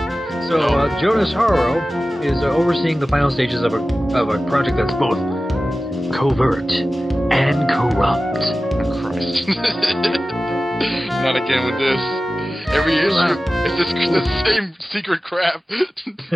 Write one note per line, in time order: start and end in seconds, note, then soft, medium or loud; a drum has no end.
0.00 0.10 F2 medium
0.00 0.10 F4 medium
0.08 0.18 F3 medium
0.08 0.19 A3 medium
0.08 0.33 A4 medium
0.08 0.28 C5 loud
0.08 snare soft
0.27 0.51 F2 medium
0.27 0.38 F3 medium
0.27 0.50 A#4 medium
0.27 snare soft
0.31 0.40 A3 medium
0.31 0.52 F4 medium
0.40 snare soft
0.49 0.59 F3 medium
0.49 0.58 A3 medium
0.49 0.56 A4 medium
0.49 0.56 C5 medium
0.49 snare soft
0.54 0.60 A#4 medium
0.54 0.62 C#5 medium
0.59 0.68 A4 medium
0.59 0.70 C5 medium
0.59 snare soft
0.69 0.91 D#2 medium
0.69 0.78 F#3 medium
0.69 0.80 A#3 medium
0.69 0.78 F#4 loud
0.69 0.78 A#4 loud
0.69 kick loud
0.77 0.85 F4 medium
0.77 0.85 A4 loud
0.84 1.03 F#4 loud
0.84 1.05 A#4 loud
0.89 0.98 F#3 medium
0.89 0.99 A#3 medium
0.89 snare soft
1.02 1.10 D#4 medium
1.02 1.11 F#4 medium
1.09 1.31 D#2 medium
1.09 1.19 F#3 medium
1.09 1.19 D#4 medium
1.09 1.20 F#4 medium
1.09 snare soft
1.13 1.21 A#3 medium
1.18 1.29 F4 medium
1.18 1.27 A4 medium
1.18 snare soft
1.26 1.42 D#4 medium
1.26 1.42 F#4 medium
1.26 snare soft
1.31 1.39 F#3 medium
1.31 1.41 A#3 medium
1.39 snare soft
1.48 1.71 F2 loud
1.48 1.58 F3 medium
1.48 1.74 F4 loud
1.48 kick medium
1.52 1.60 A3 medium
1.52 1.75 A4 loud
1.68 1.78 F3 medium
1.68 snare soft
1.72 1.80 A3 medium
1.72 1.93 A4 medium
1.72 1.92 C5 loud
1.88 2.11 F2 medium
1.88 2.00 F3 medium
1.88 2.16 F4 medium
1.88 2.13 A#4 loud
1.88 snare soft
1.94 2.01 A3 medium
1.99 snare soft
2.09 2.19 F3 medium
2.09 2.19 A3 medium
2.09 2.18 A4 medium
2.09 snare soft
2.16 2.25 D#4 medium
2.16 2.19 F4 medium
2.16 2.27 F#4 medium
2.21 2.26 F4 medium
2.21 snare soft
2.25 2.51 A#1 medium
2.25 2.37 F3 medium
2.25 2.33 A4 medium
2.25 2.34 C5 medium
2.29 2.40 C#4 medium
2.29 2.91 F4 loud
2.29 2.92 A#4 medium
2.29 kick medium
2.39 snare soft
2.49 2.58 F3 medium
2.49 2.60 C#4 medium
2.49 snare soft
2.58 snare soft
2.67 2.92 F2 medium
2.67 2.77 F3 medium
2.67 snare soft
2.71 2.79 C#4 medium
2.88 2.98 F3 medium
2.88 snare soft
2.93 3.00 C#4 medium
2.99 snare soft
3.09 3.32 A#1 medium
3.09 4.67 F3 medium
3.09 4.68 C#4 medium
3.09 kick medium
3.28 3.40 D#4 medium
3.28 snare soft
3.39 3.45 C#4 medium
3.43 3.72 D#4 medium
3.48 3.71 F2 medium
3.48 snare soft
3.69 3.90 F4 medium
3.69 snare soft
3.88 4.12 A#1 medium
3.88 4.33 C#4 medium
3.88 kick loud
4.08 snare soft
4.29 4.52 F2 loud
4.29 4.53 D#4 medium
4.29 snare soft
4.49 4.71 F4 medium
4.49 snare soft
4.69 4.93 C2 medium
4.69 6.12 F#3 medium
4.69 6.34 D#4 medium
4.69 4.91 F#4 loud
4.69 kick medium
4.88 5.14 F4 medium
4.88 snare soft
5.09 5.33 F#2 loud
5.09 5.34 F#4 medium
5.09 snare soft
5.32 5.56 A#4 medium
5.50 5.73 C2 loud
5.50 kick loud
5.55 5.74 C5 loud
5.70 snare soft
5.90 6.13 F2 loud
5.90 snare soft
6.01 snare soft
6.11 snare soft
6.30 6.52 A#1 loud
6.30 7.91 F3 medium
6.30 7.91 C#4 medium
6.30 kick medium
6.50 snare soft
6.69 6.92 F2 loud
6.69 snare soft
6.91 snare soft
7.10 7.33 A#1 loud
7.10 7.43 C#5 medium
7.10 kick medium
7.31 snare soft
7.41 7.54 D#5 medium
7.50 7.73 F2 loud
7.50 7.76 F5 medium
7.50 snare soft
7.73 7.93 F#5 loud
7.73 snare soft
7.90 8.13 C2 loud
7.90 8.73 F#3 medium
7.90 8.74 D#4 medium
7.90 kick loud
7.94 8.22 F5 loud
8.13 snare soft
8.20 8.34 F#5 loud
8.31 8.53 A1 loud
8.31 8.59 D#5 medium
8.31 snare soft
8.52 snare soft
8.61 8.97 C#5 medium
8.71 8.93 A#1 loud
8.71 9.35 F3 medium
8.71 9.36 C#4 medium
8.71 kick loud
8.83 snare soft
8.92 snare soft
9.01 snare soft
9.11 9.33 F2 loud
9.11 snare soft
9.31 snare soft
9.42 snare soft
9.51 9.62 A#1 medium
9.51 9.74 A#3 medium
9.56 9.75 D#4 loud
9.71 9.80 F3 medium
9.71 9.79 C#4 medium
9.71 9.95 D#4 medium
9.71 9.93 F#4 medium
9.89 10.11 F2 loud
9.89 10.12 A4 medium
9.94 10.13 F4 medium
10.09 10.18 F3 medium
10.09 10.17 C#4 medium
10.09 10.33 F#4 medium
10.09 10.31 A#4 loud
10.29 10.41 A#1 loud
10.29 10.91 F4 loud
10.29 10.89 A4 loud
10.48 10.56 F3 medium
10.48 10.58 C#4 medium
10.71 10.92 A#1 medium
10.89 10.97 F3 medium
10.89 10.97 C#4 medium
11.09 11.20 C2 loud
11.09 11.32 C4 medium
11.09 11.31 F4 loud
11.29 11.37 F#3 medium
11.29 11.38 D#4 medium
11.29 11.52 F4 medium
11.29 11.52 A4 loud
11.49 11.71 F#2 medium
11.49 11.70 F#4 medium
11.49 11.71 A#4 loud
11.68 11.76 F#3 medium
11.68 11.78 D#4 medium
11.68 11.80 A4 medium
11.68 11.79 C5 medium
11.80 11.89 A4 medium
11.80 11.91 C5 medium
11.87 11.98 C2 loud
11.87 12.48 F#4 loud
11.87 12.49 A#4 loud
12.09 12.18 F#3 medium
12.09 12.17 D#4 medium
12.27 12.49 A1 medium
12.46 12.55 F#3 medium
12.46 12.56 D#4 medium
12.67 12.80 A#1 medium
12.67 12.87 A#4 loud
12.67 12.89 D#5 loud
12.67 kick medium
12.86 12.95 F3 medium
12.86 12.96 C#4 medium
12.86 13.08 A#4 medium
12.86 13.08 C#5 loud
12.86 snare soft
13.07 13.31 F2 medium
13.07 13.23 A#4 medium
13.07 13.22 D#5 medium
13.07 snare soft
13.23 13.35 F3 medium
13.23 13.32 C5 medium
13.23 13.31 D#5 medium
13.27 13.35 C#4 medium
13.27 13.51 A#4 medium
13.27 13.50 C#5 loud
13.27 snare soft
13.47 13.58 A#1 medium
13.47 13.70 F4 loud
13.47 13.70 C5 loud
13.47 kick loud
13.65 13.73 F3 medium
13.65 13.75 C#4 medium
13.65 13.79 F#4 medium
13.65 13.78 A#4 medium
13.65 snare soft
13.78 13.89 F4 medium
13.78 13.87 A4 medium
13.85 14.09 F2 loud
13.85 14.28 F4 medium
13.85 14.26 A#4 medium
13.85 snare soft
14.05 14.13 F3 medium
14.05 14.16 C#4 medium
14.05 snare soft
14.25 14.38 C2 medium
14.25 14.49 D#4 medium
14.25 14.48 F#4 loud
14.25 kick loud
14.47 14.55 D#3 medium
14.47 14.56 C4 medium
14.47 14.56 F#4 medium
14.47 14.56 A#4 medium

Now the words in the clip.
So No. uh, Jonas Harrow is uh, overseeing the final stages of a of a project that's both covert and corrupt. Oh, Christ. Not again with this. Every We'll issue have- is this the same secret crap.